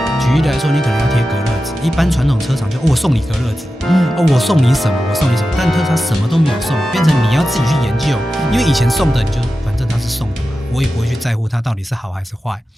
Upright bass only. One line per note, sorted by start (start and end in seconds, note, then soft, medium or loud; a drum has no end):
0.06 0.51 C2 loud
0.53 0.98 D2 loud
0.99 1.15 C2 loud
1.15 1.30 A#1 medium
1.30 1.45 G1 medium
1.46 1.91 A#1 loud
1.93 2.22 C2 loud
2.24 muted upright bass stroke soft
2.39 2.68 A#1 loud
2.71 muted upright bass stroke soft
2.86 3.32 D2 medium
3.33 3.62 E2 medium
3.63 muted upright bass stroke soft
3.80 4.09 F2 medium
4.11 muted upright bass stroke soft
4.27 4.72 G2 loud
4.74 5.19 A2 medium
5.21 5.66 G2 medium
5.67 6.13 F#2 medium
6.14 6.60 F2 loud
6.61 7.07 F#2 medium
7.09 7.54 B1 medium
7.56 8.01 C2 medium
8.02 8.48 A#1 loud
8.49 8.95 G1 medium
8.96 9.42 F1 medium
9.43 9.72 E1 medium
9.73 muted upright bass stroke soft
9.90 10.35 B1 loud
10.36 10.82 C#2 medium
10.83 11.25 E2 loud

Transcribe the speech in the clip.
举例来说，你可能要贴隔热纸。一般传统车厂就哦，我送你隔热纸，嗯，哦，我送你什么？我送你什么？但特斯拉什么都没有送，变成你要自己去研究。嗯、因为以前送的，你就反正他是送的嘛，我也不会去在乎它到底是好还是坏。